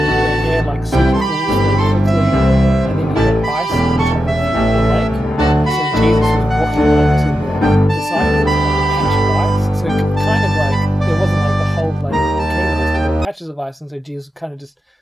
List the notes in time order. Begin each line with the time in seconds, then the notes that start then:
Already playing: F#4 A5
0.06 A1 A2 D3 A3 B3 F#4
0.92 C2 C3 E3 G3 C4 E4 G4 G5
1.13 A4 C6
1.21 G4 B5
1.47 G1 G2 E3 G3 C4 E4 G4
1.77 A4 C6
2.05 C4 E5
2.31 C2 C3 E3 G3 C4 E4 G4
2.35 G4
2.88 G1
2.95 F#1
3.03 G1
3.09 G#1
3.15 A1 A2 E3 A3 C#4 E4 G4 A5
3.43 G4 B5
3.69 E1 E2 E3 A3 C#4 G4
3.73 G4
3.97 A4 C#6
4.26 C#4 E5
4.53 A1 A2 E3 A3 C#4 G4
5.10 C2
5.18 B1
5.24 C2
5.31 C#2
5.37 D2 D3 F#3 A3 D4 F#4 A4 A5
5.66 F#4 B5
5.91 A1 A2 F#3 A3 D4 F#4
5.95 A4
6.22 A4 C6
6.50 D4 F#5
6.75 D2 D3 F#3 A3 D4 F#4 A4
7.34 F1
7.40 E2
7.48 F2
7.54 F#2
7.61 G1 G2 G3 A3 B3 D4 G4 A4 G5
7.89 D4 A5
8.15 D2 D3 G3 A3 B3 D4 G4 A4
8.46 G4 B5
9.00 G1 G2 G3 A3 B3 D4 G4 A4
9.85 G1 G2 D3 G3 B3 D4 G4 G5
10.17 A5
10.72 B5
11.01 D5
12.09 D#2 D#3 G3 A#3 D#4 G4 A#5
12.39 A5
12.94 G5
13.22 D#6